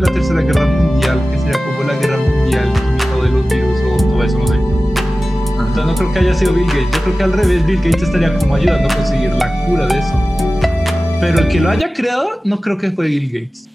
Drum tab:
HH |x-x-x-x-x-x-x-x-|x-x-x-x-x-x-x-o-|x-x-x-x-x-x-x-x-|
CP |----x------xx---|----x------xx---|----x------xx---|
BD |o-oo-----o-o-o--|o-oo-----o----o-|o-oo-----o-o--o-|